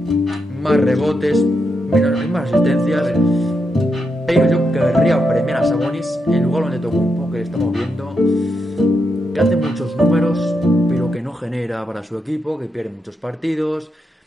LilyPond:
<<
  \new Staff \with { instrumentName = "Felt piano" } { \time 3/4 \key g \dorian \tempo 4 = 98 r4 a'4 bes'4 | c''4 d''4. r8 | r4 c''8. d''16 e''4 | d''2 r4 |
r4 a'4 bes'4 | c''4 d''4. r8 | }
  \new Staff \with { instrumentName = "Felt piano" } { \time 3/4 \key g \dorian g,4 <g bes d'>4 <g bes d'>4 | bes,4 <f bes d'>4 <f bes d'>4 | c4 <e a c'>4 <e a c'>4 | d4 <f a f'>4 <f a f'>4 |
g,4 <g bes d'>4 <g bes d'>4 | bes,4 <f bes d'>4 <f bes d'>4 | }
>>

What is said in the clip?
más rebotes, menos- más asistencias. Pero yo querría premiar a Sabonis en lugar de Tocumpo, que estamos viendo que hace muchos números, pero que no genera para su equipo, que pierde muchos partidos,